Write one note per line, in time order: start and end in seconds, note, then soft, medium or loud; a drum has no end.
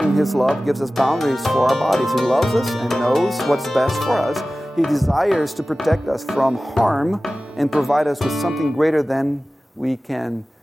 0.00 0.46 D#3 medium
0.00 0.79 G3 medium
0.00 0.79 A#3 medium
0.00 0.94 D#4 medium
0.00 0.79 D#4 soft
0.00 0.93 F#4 medium
0.00 darbuka tek medium
0.24 darbuka tek soft
0.49 1.44 A#2 medium
0.49 darbuka tek medium
0.96 1.75 A#3 medium
0.96 1.76 D#4 soft
0.96 1.20 F#4 medium
0.96 1.76 G4 medium
0.96 1.20 A4 medium
0.96 darbuka tek medium
1.21 1.44 G4 medium
1.21 1.44 A#4 medium
1.21 darbuka tek soft
1.45 2.40 D#3 medium
1.45 1.68 G4 medium
1.45 1.68 C5 loud
1.45 darbuka tek medium
1.45 darbuka dum medium
1.69 1.92 A#4 medium
1.69 1.92 D5 medium
1.69 darbuka tek soft
1.92 2.72 A#3 medium
1.92 2.73 D#4 soft
1.92 2.73 G4 medium
1.92 2.17 A4 medium
1.92 2.16 C5 loud
1.92 darbuka tek medium
2.17 2.41 A#4 medium
2.17 2.40 D5 loud
2.17 darbuka tek soft
2.42 3.37 A#2 medium
2.42 2.65 A#4 medium
2.42 2.67 D#5 medium
2.42 darbuka dum loud
2.66 2.89 A#4 medium
2.66 2.90 D5 loud
2.90 3.39 A#3 soft
2.90 3.39 D#4 soft
2.90 3.39 G4 soft
2.90 3.13 A4 medium
2.90 3.13 C5 medium
2.90 darbuka tek medium
3.15 3.37 F#4 medium
3.15 3.40 A4 medium
3.40 3.78 A#3 soft
3.40 3.79 D#4 soft
3.40 3.62 G4 medium
3.40 3.79 G4 medium
3.40 3.62 A#4 medium
3.40 darbuka tek medium
3.64 3.86 A4 medium
3.64 3.86 C5 medium
3.88 4.81 D3 medium
3.88 3.94 A4 medium
3.88 3.94 D5 medium
3.88 darbuka dum medium
3.95 3.99 A4 medium
3.95 4.01 C5 medium
4.01 7.69 A4 medium
4.01 7.70 D5 medium
4.13 darbuka tek soft
4.36 5.13 A3 medium
4.36 5.14 D4 soft
4.36 5.14 F#4 soft
4.36 darbuka tek medium
4.61 darbuka tek soft
4.84 5.78 A2 medium
4.84 darbuka tek medium
5.08 darbuka tek soft
5.32 6.10 A3 soft
5.32 6.10 D4 soft
5.32 6.10 F#4 medium
5.32 darbuka tek medium
5.80 6.75 D3 medium
5.80 darbuka tek medium
6.04 darbuka tek soft
6.29 7.06 A3 soft
6.29 7.06 D4 soft
6.29 7.07 F#4 medium
6.29 darbuka tek medium
6.77 7.71 A2 medium
6.77 darbuka dum loud
7.25 7.73 A3 soft
7.25 7.73 D4 soft
7.25 7.74 F#4 soft
7.25 darbuka tek medium
7.49 darbuka tek soft
7.73 8.12 A3 soft
7.73 8.13 D4 soft
7.73 8.13 F#4 medium
7.73 darbuka tek medium
8.21 8.67 D3 medium
8.21 8.66 A3 medium
8.21 8.67 A3 medium
8.21 8.68 D4 soft
8.21 8.68 F#4 soft
8.21 8.68 A4 medium
8.21 8.67 D5 medium
8.21 darbuka dum medium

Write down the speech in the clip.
in His love, gives us boundaries for our bodies. He loves us and knows what's best for us. He desires to protect us from harm and provide us with something greater than we can